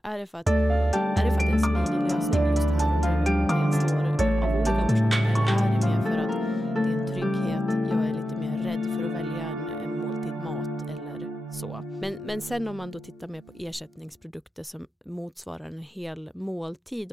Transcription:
0.47 0.91 D2 loud
0.47 4.15 D3 medium
0.47 1.17 A3 medium
0.47 4.15 D4 medium
0.47 1.16 A4 loud
0.47 1.63 D5 medium
0.47 closed hi-hat medium
0.70 1.86 F5 medium
0.93 2.38 G3 medium
0.93 3.25 G4 medium
0.93 2.10 A5 medium
0.93 closed hi-hat medium
1.16 1.83 D2 loud
1.16 1.53 A3 medium
1.16 1.52 A4 medium
1.16 closed hi-hat medium
1.39 2.56 D7 medium
1.39 closed hi-hat medium
1.52 4.19 A3 medium
1.52 3.72 A4 medium
1.63 2.79 D6 medium
1.63 closed hi-hat medium
1.75 2.38 F3 medium
1.75 2.16 F4 medium
1.86 closed hi-hat medium
2.09 2.38 E3 medium
2.09 2.55 E4 medium
2.09 closed hi-hat medium
2.33 3.45 D2 loud
2.33 3.72 D3 medium
2.33 3.72 D4 medium
2.33 3.49 D5 medium
2.33 closed hi-hat medium
2.56 3.77 E3 medium
2.56 3.09 E4 medium
2.56 closed hi-hat medium
2.79 3.96 A5 medium
2.79 closed hi-hat medium
3.03 3.48 F3 medium
3.03 3.48 F4 medium
3.03 closed hi-hat medium
3.26 3.77 G3 medium
3.26 4.66 G4 medium
3.26 4.19 D7 medium
3.26 closed hi-hat medium
3.49 4.16 D3 medium
3.49 3.77 F3 medium
3.49 5.82 F4 medium
3.49 4.19 D6 medium
3.49 closed hi-hat medium
3.72 4.24 D3 medium
3.72 6.52 D4 medium
3.72 closed hi-hat soft
3.80 closed hi-hat medium
3.88 closed hi-hat medium
4.19 4.86 A1 loud
4.19 7.87 C#3 medium
4.19 4.89 A3 medium
4.19 7.87 E4 medium
4.19 4.88 A4 loud
4.19 5.35 C#5 medium
4.19 closed hi-hat medium
4.43 5.59 E5 medium
4.65 5.47 G3 medium
4.65 5.47 G4 medium
4.65 5.82 A5 medium
4.65 closed hi-hat medium
4.88 6.01 A2 loud
4.88 5.25 A3 medium
4.88 5.24 A4 medium
4.88 closed hi-hat medium
5.12 6.28 C#7 medium
5.12 clap loud
5.12 closed hi-hat medium
5.24 6.06 A3 medium
5.24 6.05 A4 medium
5.35 6.51 C#6 medium
5.35 closed hi-hat medium
5.47 7.21 G3 medium
5.47 7.21 G4 medium
5.47 clap medium
5.58 closed hi-hat medium
5.81 7.96 F3 medium
5.81 8.35 F4 medium
5.81 closed hi-hat medium
6.05 6.35 A3 medium
6.05 6.34 A4 medium
6.29 6.81 A#3 medium
6.29 6.81 A#4 medium
6.75 7.69 A3 medium
6.75 7.68 A4 medium
7.22 7.96 G3 medium
7.22 9.57 G4 medium
7.68 7.90 A3 medium
7.68 9.88 A4 medium
7.91 12.08 D3 medium
7.91 11.24 A3 medium
7.91 12.08 A3 medium
7.91 12.08 F4 medium

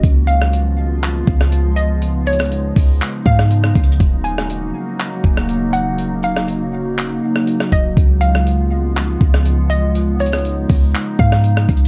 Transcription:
0.03 1.23 C#2 loud
0.03 11.87 C#3 medium
0.03 3.96 F3 medium
0.03 3.96 G#3 medium
0.03 3.96 B3 medium
0.03 2.00 F4 medium
0.03 kick loud
0.03 closed hi-hat medium
0.27 1.72 F5 medium
0.27 closed hi-hat medium
0.42 cross-stick medium
0.53 closed hi-hat medium
1.03 clap loud
1.03 closed hi-hat medium
1.27 2.72 C#2 loud
1.27 kick loud
1.41 cross-stick medium
1.52 closed hi-hat medium
1.76 2.00 D#5 medium
1.76 closed hi-hat medium
2.02 7.93 D#4 medium
2.02 closed hi-hat medium
2.27 3.22 C#5 medium
2.27 closed hi-hat medium
2.33 closed hi-hat medium
2.39 cross-stick loud
2.39 closed hi-hat soft
2.45 closed hi-hat soft
2.52 closed hi-hat medium
2.76 3.00 C#2 loud
2.76 kick loud
2.76 open hi-hat medium
3.01 clap loud
3.01 closed hi-hat medium
3.26 3.73 G#2 loud
3.26 3.96 F5 medium
3.26 kick loud
3.39 cross-stick medium
3.51 closed hi-hat medium
3.64 cross-stick loud
3.75 3.99 C#2 loud
3.75 kick medium
3.75 closed hi-hat medium
3.84 closed hi-hat medium
3.92 closed hi-hat medium
4.00 4.72 D#1 loud
4.00 7.93 F#3 medium
4.00 7.93 A#3 medium
4.00 7.93 F#4 medium
4.00 kick loud
4.00 closed hi-hat medium
4.24 5.69 G#5 medium
4.24 closed hi-hat medium
4.38 cross-stick medium
4.50 closed hi-hat medium
4.99 clap loud
4.99 closed hi-hat medium
5.24 7.18 D#1 loud
5.24 kick loud
5.37 cross-stick medium
5.49 closed hi-hat medium
5.73 5.97 F#5 medium
5.73 closed hi-hat medium
5.98 closed hi-hat medium
6.23 7.68 F5 medium
6.23 closed hi-hat medium
6.37 cross-stick medium
6.48 closed hi-hat medium
6.98 clap loud
6.98 closed hi-hat medium
7.36 cross-stick medium
7.47 closed hi-hat medium
7.60 cross-stick medium
7.72 7.96 D#1 loud
7.72 7.96 D#5 medium
7.72 kick medium
7.72 closed hi-hat medium
7.97 9.17 C#2 loud
7.97 11.87 F3 medium
7.97 11.87 G#3 medium
7.97 11.87 B3 medium
7.97 9.93 F4 medium
7.97 kick loud
7.97 closed hi-hat medium
8.21 9.66 F5 medium
8.21 closed hi-hat medium
8.35 cross-stick medium
8.47 closed hi-hat medium
8.96 clap loud
8.96 closed hi-hat medium
9.21 10.66 C#2 loud
9.21 kick loud
9.34 cross-stick medium
9.46 closed hi-hat medium
9.70 9.94 D#5 medium
9.70 closed hi-hat medium
9.95 11.87 D#4 medium
9.95 closed hi-hat medium
10.20 11.15 C#5 medium
10.20 closed hi-hat medium
10.26 closed hi-hat medium
10.32 cross-stick medium
10.32 closed hi-hat soft
10.39 closed hi-hat soft
10.45 closed hi-hat medium
10.69 10.93 C#2 loud
10.69 kick loud
10.69 open hi-hat medium
10.94 clap loud
10.94 closed hi-hat medium
11.19 11.67 G#2 loud
11.19 11.87 F5 medium
11.19 kick loud
11.32 cross-stick medium
11.44 closed hi-hat medium
11.57 cross-stick loud
11.69 11.87 C#2 loud
11.69 kick medium
11.69 closed hi-hat medium
11.77 closed hi-hat medium

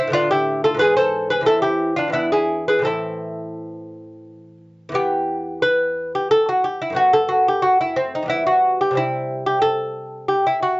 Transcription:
0.00 0.14 C4 medium
0.00 0.13 E4 loud
0.07 0.75 A2 medium
0.07 0.76 D3 medium
0.12 0.77 B3 medium
0.12 0.30 D4 loud
0.12 0.31 F4 loud
0.31 0.62 E4 medium
0.31 0.63 G4 loud
0.64 0.80 F4 medium
0.64 0.79 A4 loud
0.74 1.41 G#2 medium
0.74 1.41 E3 medium
0.79 1.44 B3 medium
0.79 0.96 G#4 loud
0.79 0.96 B4 loud
0.97 1.29 A4 loud
0.97 1.29 C5 loud
1.30 1.46 G#4 medium
1.30 1.46 B4 loud
1.41 2.07 E2 medium
1.41 2.08 E3 medium
1.46 1.98 C4 medium
1.46 1.62 E4 medium
1.46 1.62 A4 loud
1.62 1.95 E4 medium
1.62 1.95 G4 loud
1.96 2.11 D4 medium
1.96 2.13 F4 loud
2.08 2.78 E2 medium
2.08 2.79 E3 medium
2.12 2.30 B3 medium
2.12 2.81 D4 medium
2.12 2.31 E4 loud
2.32 2.65 E4 medium
2.32 2.65 G#4 loud
2.68 2.84 G#4 medium
2.68 2.84 B4 loud
2.79 4.88 A2 medium
2.79 4.90 E3 medium
2.83 4.90 C4 medium
2.83 4.57 E4 medium
2.83 4.56 A4 medium
4.89 6.90 E2 medium
4.89 6.92 E3 medium
4.94 6.93 B3 medium
4.94 5.60 G4 loud
5.62 6.11 B4 loud
6.15 6.31 G4 medium
6.31 6.48 A4 loud
6.49 6.65 F#4 medium
6.64 6.81 G4 loud
6.82 6.96 E4 medium
6.90 8.22 F#2 medium
6.90 8.24 A3 medium
6.95 7.96 B3 medium
6.95 7.13 F#4 loud
7.13 7.30 A4 loud
7.29 7.46 F#4 medium
7.48 7.64 G4 loud
7.62 7.80 F#4 loud
7.81 7.97 E4 medium
7.96 8.13 C4 medium
8.15 8.29 D#4 medium
8.23 8.90 E2 medium
8.23 8.92 G3 medium
8.28 8.93 B3 medium
8.28 8.46 E4 loud
8.47 8.78 F#4 loud
8.81 8.97 G4 medium
8.91 10.79 C3 medium
8.91 10.79 G3 soft
8.95 10.79 C4 medium
8.95 9.45 E4 loud
9.46 9.61 G4 medium
9.62 10.25 A4 loud
10.28 10.45 G4 medium
10.47 10.62 E4 medium
10.62 10.78 F#4 medium

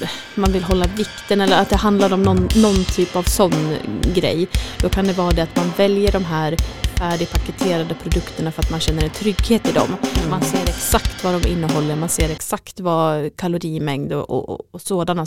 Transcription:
0.45 kick loud
0.45 crash medium
0.71 kick medium
0.84 kick medium
0.97 crash medium
1.47 snare loud
1.47 crash medium
1.74 kick medium
2.00 snare medium
2.24 mid tom loud
2.37 floor tom medium
2.50 kick loud
2.50 crash loud
2.50 china medium
2.76 kick medium
2.89 kick medium
3.01 china medium
3.27 kick medium
3.52 snare loud
3.52 china medium
4.03 kick medium
4.03 china medium
4.54 kick loud
4.54 china medium
4.80 kick medium
4.93 kick medium
5.05 china medium
5.31 kick medium
5.56 snare loud
5.56 china medium
6.07 kick medium
6.07 china medium
6.59 kick loud
6.59 china medium
6.84 kick medium
6.97 kick medium
7.10 china medium
7.35 kick medium
7.61 snare loud
7.61 china medium
8.12 kick medium
8.12 china medium
8.62 kick loud
8.62 china medium
8.88 kick medium
9.01 kick medium
9.14 china medium
9.39 kick medium
9.65 snare medium
9.78 snare medium
10.03 snare medium
10.15 kick medium
10.15 snare medium
10.42 snare loud
10.54 snare medium
10.67 kick loud
10.67 china medium
10.67 crash loud
10.92 kick medium
11.05 kick medium
11.18 china medium
11.43 kick medium
11.69 snare loud
11.69 china medium
12.20 kick medium
12.20 china medium

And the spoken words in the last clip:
man vill hålla vikten eller att det handlar om någon, någon typ av sån grej. Då kan det vara det att man väljer de här färdigpaketerade produkterna för att man känner en trygghet i dem. Mm. Man ser exakt vad de innehåller, man ser exakt vad kalorimängd och, och, och sådana